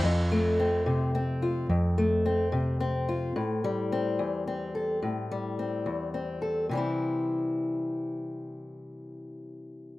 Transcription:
<<
  \new Staff \with { instrumentName = "Steel-string acoustic guitar" } { \time 6/8 \key c \major \tempo 4. = 72 << { r8 a8 c'4 c'8 f'8 | r8 a8 c'4 c'8 f'8 | r8 g8 c'4 c'8 a'8 | r8 g8 c'4 c'8 a'8 |
<e g c' e'>2.~ | <e g c' e'>2. | } \\ { f,4. c4. | f,4. c4. | a,4. e,4. | a,4. e,4. |
c2.~ | c2. | } >> }
  \new Staff \with { instrumentName = "Picked electric bass" } { \clef bass \time 6/8 \key c \major f,2. | f,2. | r2. | r2. |
r2. | r2. | }
>>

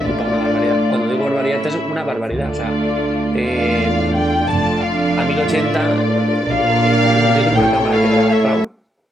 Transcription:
<<
  \new Staff \with { instrumentName = "Violin section" } { \time 6/8 \key d \minor \tempo 4. = 55 d''4. r4. | r4. f''4 g''8 | a''8 f''4 e''8 d''4 | f''4. g''8 f''8 e''8 | }
  \new Staff \with { instrumentName = "Violin section" } { \time 6/8 \key d \minor << { d''4. e''4 r8 | d''4. d''4. | d''2. | d''4. cis''4. | } \\ { f'4. e'4~ e'16 r16 | f'4. f'4. | f'2. | f'8. g'8. a'4. | } >> }
  \new Staff \with { instrumentName = "Viola section" } { \time 6/8 \key d \minor <a d'>4. <a cis'>4 r8 | <a d'>4. <a d'>4. | <a d'>2. | <bes d'>4. <a e'>4. | }
  \new Staff \with { instrumentName = "Cello section" } { \clef bass \time 6/8 \key d \minor a,2~ a,8 r8 | d,4. e,4. | f,4. a,4. | bes,4. a,4. | }
  \new Staff \with { instrumentName = "Double bass section" } { \clef bass \time 6/8 \key d \minor a,,4 r2 | d,4 r2 | f,,4 r2 | bes,,4 r8 a,,4 r8 | }
>>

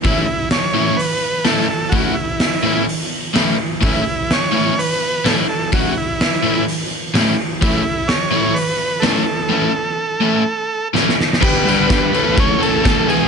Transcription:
<<
  \new Staff \with { instrumentName = "Transistor combo organ" } { \time 4/4 \key a \mixolydian \tempo 4 = 127 e'4 cis''4 b'4 a'8 a'8 | fis'8 e'4. r2 | e'4 cis''4 b'4 a'8 a'8 | fis'8 e'4. r2 |
e'4 cis''4 b'4 a'8 a'8~ | a'2. r4 | b'2 cis''8 a'4 gis'8 | }
  \new Staff \with { instrumentName = "Overdriven electric guitar" } { \time 4/4 \key a \mixolydian <a, e a cis' e'>8 r4 <a, e a cis' e'>8 r4 <a, e a cis' e'>8 r8 | <a, e a cis' e'>8 r4 <a, e a cis' e'>8 r4 <a, e a cis' e'>8 r8 | <a, e a cis' e'>8 r4 <a, e a cis' e'>8 r4 <a, e a cis' e'>8 r8 | <a, e a cis' e'>8 r4 <a, e a cis' e'>8 r4 <a, e a cis' e'>8 r8 |
<a, e a cis' e'>8 r4 <a, e a cis' e'>8 r4 <a, e a cis' e'>8 r8 | <a, e a cis' e'>8 r4 <a, e a cis' e'>8 r4 <a, e a cis' e'>8 r8 | <g, d g b d' g'>8 <g, d g b d' g'>8 <g, d g b d' g'>8 <a, e a cis' a'>8 <a, e a cis' a'>8 <a, e a cis' a'>8 <a, e a cis' a'>8 <e, b, e gis b gis'>8 | }
  \new DrumStaff \with { instrumentName = "Drums" } \drummode { \time 4/4 <hho bd>4 <hho sn>4 hho4 <hho sn>4 | <hho bd>4 <hho sn>4 hho4 <hho sn>4 | <hho bd>4 <hho sn>4 hho4 <hho sn>4 | <hho bd>4 <hho sn>4 hho4 <hho sn>4 |
<hho bd>4 <hho sn>4 hho4 <hho sn>4 | r4 r4 r4 sn16 sn16 sn16 sn16 | <cymc bd>8 cymr8 <bd cymr sn>8 cymr8 <bd cymr>8 cymr8 <bd cymr sn>8 cymr8 | }
>>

